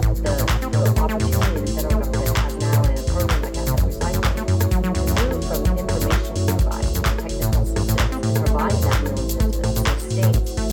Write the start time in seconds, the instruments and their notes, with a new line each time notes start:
0.03 acid bass A2, analog synth pad A3 E4 G4 C5, kick, closed hi-hat, shaker
0.15 sub bass A1, shaker
0.26 sub bass A1, acid bass G2, cross-stick, open hi-hat
0.39 acid bass A2, closed hi-hat, shaker
0.49 acid bass A2, kick, clap, closed hi-hat, shaker
0.62 acid bass C4, closed hi-hat, shaker
0.73 sub bass A2, acid bass A2, open hi-hat
0.86 acid bass A2, cross-stick, closed hi-hat, shaker
0.96 acid bass A3, kick, closed hi-hat, shaker
1.09 acid bass A3, shaker
1.20 sub bass E2, acid bass A2, open hi-hat
1.32 acid bass A2, open hi-hat, shaker
1.43 acid bass G2, kick, clap, closed hi-hat, shaker
1.56 cross-stick, shaker
1.67 sub bass A1, acid bass A2, open hi-hat
1.79 closed hi-hat, shaker
1.90 acid bass A3, kick, closed hi-hat, shaker
2.03 sub bass A1, shaker
2.13 sub bass A1, acid bass A2, cross-stick, open hi-hat
2.26 acid bass A2, closed hi-hat, shaker
2.37 acid bass A2, kick, clap, closed hi-hat, shaker
2.49 closed hi-hat, shaker
2.60 sub bass A2, open hi-hat
2.73 acid bass A2, cross-stick, closed hi-hat, shaker
2.84 acid bass A2, kick, closed hi-hat, shaker
2.96 open hi-hat, shaker
3.07 acid bass A1, sub bass E2, kick, open hi-hat
3.20 acid bass A2, closed hi-hat, shaker
3.30 acid bass A2, kick, clap, closed hi-hat, shaker
3.43 cross-stick, shaker
3.54 sub bass A1, open hi-hat
3.67 acid bass C3, closed hi-hat, shaker
3.78 acid bass F#2, analog synth pad F#4 C#5, kick, closed hi-hat, shaker
3.90 sub bass F#1, shaker
4.01 sub bass F#1, acid bass E2, cross-stick, open hi-hat
4.14 acid bass F#2, closed hi-hat, shaker
4.24 acid bass F#2, kick, clap, closed hi-hat, shaker
4.37 acid bass A3, closed hi-hat, shaker
4.48 sub bass F#2, acid bass F#2, open hi-hat
4.60 acid bass F#2, cross-stick, closed hi-hat, shaker
4.71 acid bass F#3, kick, closed hi-hat, shaker
4.84 acid bass F#3, shaker
4.95 sub bass C#2, acid bass F#2, open hi-hat
5.07 acid bass F#2, open hi-hat, shaker
5.18 acid bass E2, kick, clap, closed hi-hat, shaker
5.31 cross-stick, shaker
5.42 sub bass F#1, acid bass F#2, open hi-hat
5.54 closed hi-hat, shaker
5.65 acid bass F#3, kick, closed hi-hat, shaker
5.78 sub bass F#1, shaker
5.88 sub bass F#1, acid bass F#2, cross-stick, open hi-hat
6.01 acid bass F#2, closed hi-hat, shaker
6.12 acid bass F#2, kick, clap, closed hi-hat, shaker
6.24 closed hi-hat, shaker
6.36 sub bass F#2, open hi-hat
6.48 acid bass F#2, cross-stick, closed hi-hat, shaker
6.59 acid bass F#2, kick, closed hi-hat, shaker
6.72 open hi-hat, shaker
6.82 acid bass F#1, sub bass C#2, kick, open hi-hat
6.95 acid bass F#2, closed hi-hat, shaker
7.05 acid bass F#2, kick, clap, closed hi-hat, shaker
7.18 cross-stick, shaker
7.29 sub bass F#1, open hi-hat
7.42 acid bass A2, closed hi-hat, shaker
7.52 acid bass A2, analog synth pad G4 C5, kick, closed hi-hat, shaker
7.65 sub bass A1, shaker
7.76 sub bass A1, acid bass G2, cross-stick, open hi-hat
7.89 acid bass A2, closed hi-hat, shaker
7.99 acid bass A2, kick, clap, closed hi-hat, shaker
8.12 acid bass C4, closed hi-hat, shaker
8.23 acid bass A2, sub bass A2, open hi-hat
8.35 acid bass A2, cross-stick, closed hi-hat, shaker
8.46 acid bass A3, kick, closed hi-hat, shaker
8.59 acid bass A3, shaker
8.70 sub bass E2, acid bass A2, open hi-hat
8.82 acid bass A2, open hi-hat, shaker
8.93 acid bass G2, kick, clap, closed hi-hat, shaker
9.06 cross-stick, shaker
9.16 sub bass A1, acid bass A2, open hi-hat
9.29 closed hi-hat, shaker
9.40 acid bass A3, analog synth pad F#4, kick, closed hi-hat, shaker
9.53 sub bass A1, closed hi-hat, shaker
9.63 sub bass A1, acid bass A2, cross-stick, open hi-hat
9.76 acid bass A2, closed hi-hat, shaker
9.87 acid bass A2, kick, clap, closed hi-hat, shaker
9.99 closed hi-hat, shaker
10.10 sub bass A2, open hi-hat
10.23 acid bass A2, cross-stick, closed hi-hat, shaker
10.33 acid bass A2, kick, closed hi-hat, shaker
10.46 open hi-hat, shaker
10.57 sub bass A1, acid bass A3, kick, open hi-hat